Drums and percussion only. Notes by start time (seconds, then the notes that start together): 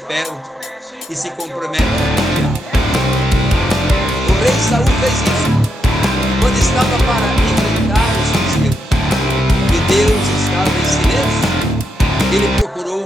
0.25 closed hi-hat
0.63 closed hi-hat
1.01 closed hi-hat
1.40 closed hi-hat
1.79 kick, ride
1.98 ride
2.17 snare, ride
2.36 ride
2.55 ride
2.75 kick, ride
2.94 snare, ride
3.13 ride
3.31 kick, ride
3.51 kick, ride
3.70 snare, ride
3.89 kick, ride
4.08 ride
4.28 kick, ride
4.47 snare, ride
4.67 ride
4.86 kick, ride
5.06 ride
5.26 snare, ride
5.45 ride
5.64 ride
5.84 kick, ride
6.03 snare, ride
6.23 ride
6.42 kick, ride
6.61 kick, ride
6.81 snare, ride
7.00 kick, ride
7.18 ride
7.38 kick, ride
7.57 snare, ride
7.76 ride
7.96 kick, crash
8.15 ride
8.33 snare, ride
8.53 ride
8.72 ride
8.92 kick, snare, ride
9.11 snare, ride
9.30 ride
9.50 kick, ride
9.69 kick, ride
9.88 snare, ride
10.08 kick, crash
10.47 ride
10.65 snare, ride
10.85 ride
11.04 kick, ride
11.23 ride
11.42 snare, ride
11.61 ride
11.80 ride
12.00 kick, ride
12.20 snare, ride
12.39 ride
12.58 kick, ride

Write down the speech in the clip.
perde e se compromete com o diabo. O rei Saul fez isso quando estava para enfrentar os filisteus e Deus estava em silêncio, ele procurou